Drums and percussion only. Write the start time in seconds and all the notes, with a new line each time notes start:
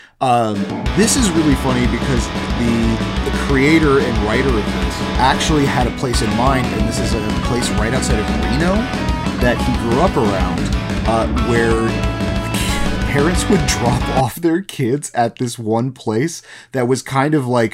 0.54 snare
0.70 mid tom
0.86 kick, open hi-hat
1.03 snare
1.18 kick, open hi-hat
1.36 snare
1.52 kick, open hi-hat
1.69 snare
1.84 kick, open hi-hat
2.02 snare
2.17 kick, open hi-hat
2.35 snare
2.50 kick, open hi-hat
2.67 snare
2.83 kick, open hi-hat
3.00 snare
3.17 kick, open hi-hat
3.33 snare
3.49 kick, open hi-hat
3.67 snare
3.83 kick, open hi-hat
4.00 snare
4.15 kick, open hi-hat
4.33 snare
4.49 kick, open hi-hat
4.67 snare
4.82 kick, open hi-hat
5.01 snare
5.15 kick, open hi-hat
5.33 snare
5.48 kick, open hi-hat
5.67 snare
5.81 kick, crash
6.14 kick, crash
6.31 snare
6.47 kick, open hi-hat
6.64 snare
6.80 kick, open hi-hat
6.97 snare
7.04 kick
7.12 kick, open hi-hat
7.30 snare
7.37 kick
7.45 kick, open hi-hat
7.62 snare
7.78 kick, open hi-hat
7.95 snare
8.10 kick, open hi-hat
8.28 snare
8.35 kick
8.42 kick, open hi-hat
8.60 snare
8.68 kick
8.76 kick, open hi-hat
8.93 snare
9.08 kick, open hi-hat
9.26 snare
9.41 kick, open hi-hat
9.60 snare
9.66 kick
9.74 kick, open hi-hat
9.92 snare
9.99 kick
10.07 kick, open hi-hat
10.25 snare
10.40 kick, open hi-hat
10.58 snare
10.72 kick, open hi-hat
10.90 snare
10.97 kick
11.05 kick, snare
11.22 floor tom
11.38 kick, open hi-hat
11.56 snare
11.71 kick, open hi-hat
11.88 snare
12.03 kick, open hi-hat
12.21 snare
12.28 kick
12.36 kick, open hi-hat
12.54 snare
12.61 kick
12.69 kick, open hi-hat
12.86 snare
13.01 kick, open hi-hat
13.18 snare
13.35 kick, open hi-hat
13.53 snare
13.60 kick
13.68 kick, open hi-hat
13.86 snare
13.92 kick
14.00 kick, open hi-hat
14.17 snare